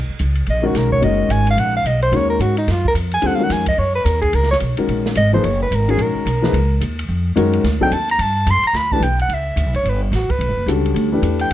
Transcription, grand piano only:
0.62 0.99 D#3 medium
0.62 1.00 G#3 medium
0.62 1.00 C#4 medium
0.62 1.00 F#4 medium
0.62 1.00 A#4 medium
1.01 1.78 D#3 medium
1.01 1.78 G#3 medium
1.01 1.78 C#4 medium
1.01 1.79 F#4 medium
1.01 1.79 A#4 medium
2.12 2.53 D#3 medium
2.12 2.54 G#3 medium
2.12 2.54 C#4 medium
2.12 2.54 F#4 medium
2.12 2.54 A#4 medium
3.22 3.38 D3 medium
3.22 3.38 G3 medium
3.22 3.38 C4 medium
3.22 3.38 F4 medium
3.22 3.38 A4 medium
3.38 3.63 D#3 medium
3.38 3.63 G#3 soft
3.38 3.64 C#4 soft
3.38 3.64 F#4 medium
3.38 3.64 A#4 medium
4.78 5.14 D#3 medium
4.78 5.14 G#3 medium
4.78 5.14 C#4 medium
4.78 5.14 F#4 medium
4.78 5.14 A#4 medium
5.33 5.43 F3 medium
5.33 5.43 A#3 medium
5.33 5.43 D#4 medium
5.33 5.43 G#4 medium
5.33 5.43 B4 medium
5.88 6.24 D#3 medium
5.88 6.24 G#3 medium
5.88 6.24 C#4 medium
5.88 6.25 F#4 medium
5.88 6.25 A#4 medium
6.42 6.52 F3 medium
6.42 6.53 A#3 medium
6.42 6.53 D#4 medium
6.42 6.53 G#4 medium
6.42 6.53 B4 medium
7.36 7.64 D#3 medium
7.36 7.64 G#3 medium
7.36 7.64 C#4 medium
7.36 7.64 F#4 medium
7.36 7.64 A#4 medium
7.81 7.90 F#3 medium
7.81 7.90 C4 medium
7.81 7.91 D4 medium
7.81 7.91 D#4 medium
7.81 7.91 A4 medium
8.92 9.01 E3 medium
8.92 9.01 A3 medium
8.92 9.01 D4 medium
8.92 9.02 G4 medium
8.92 9.02 B4 medium
10.68 11.09 D3 medium
10.68 11.09 G3 medium
10.68 11.09 C#4 medium
10.68 11.09 F#4 medium
10.68 11.09 A4 medium
11.12 11.48 E3 medium
11.12 11.48 A3 medium
11.12 11.49 D4 medium
11.12 11.49 G4 medium
11.12 11.49 B4 medium

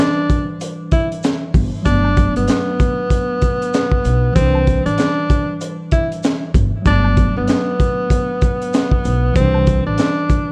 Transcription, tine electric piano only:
0.00 1.80 E3 medium
0.00 1.81 G3 medium
0.00 1.84 D4 medium
0.00 1.83 B4 medium
1.82 4.30 F#3 medium
1.82 4.32 A3 medium
1.88 4.33 B3 medium
1.88 4.34 D4 medium
4.32 6.80 E3 medium
4.32 6.81 G3 medium
4.38 6.84 D4 medium
4.38 6.83 B4 medium
6.82 9.30 F#3 medium
6.82 9.31 A3 medium
6.88 9.33 B3 medium
6.88 9.34 D4 medium
9.32 10.51 E3 medium
9.32 10.51 G3 medium
9.38 10.51 D4 medium
9.38 10.51 B4 medium

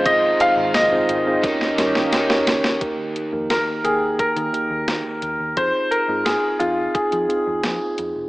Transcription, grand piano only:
0.06 0.41 D#5 loud
0.41 0.76 F5 loud
0.75 2.43 D#5 medium
3.50 3.86 A#4 medium
3.84 4.20 G#4 medium
4.20 5.62 A#4 medium
5.57 5.89 C5 loud
5.91 6.27 A#4 medium
6.25 6.61 G#4 medium
6.59 6.96 F4 medium
6.94 7.94 G#4 medium

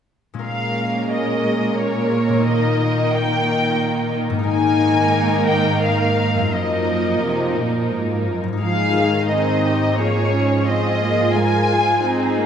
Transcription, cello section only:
0.43 4.44 A#2 soft
4.47 6.48 G#2 soft
6.52 7.15 F#2 soft
7.21 7.54 C3 soft
7.57 7.92 A#2 soft
7.92 8.27 G#2 soft
8.27 8.62 F#2 soft
8.61 12.46 G#2 soft

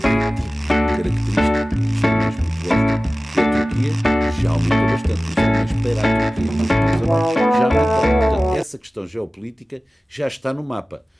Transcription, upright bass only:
0.04 0.31 A1 medium
0.38 0.91 D2 medium
1.05 1.31 A1 medium
1.38 1.65 D2 medium
1.72 2.25 A1 medium
2.38 2.65 E2 medium
2.72 2.98 A1 medium
3.05 3.58 D2 medium
3.71 3.98 A1 medium
4.04 4.31 D2 medium
4.38 4.91 A1 medium
5.05 5.31 E2 medium
5.38 5.64 A1 medium
5.70 6.24 A1 medium
6.37 6.64 E2 medium
6.71 6.97 A1 medium
7.04 7.17 A1 medium
7.71 7.97 E2 medium
8.04 8.31 C#2 medium
8.37 8.50 D2 medium

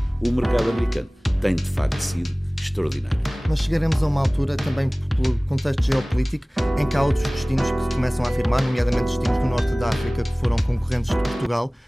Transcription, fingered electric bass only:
0.00 0.41 E1 loud
0.45 0.57 G1 medium
1.26 3.07 F#1 loud
3.12 3.24 A1 medium
3.59 3.88 G1 medium
3.93 5.74 F#1 loud
5.78 5.91 B1 medium
6.59 8.40 E1 loud
8.45 8.57 F#1 medium
8.92 9.21 F1 medium
9.26 11.07 E1 loud
11.12 11.24 G1 medium

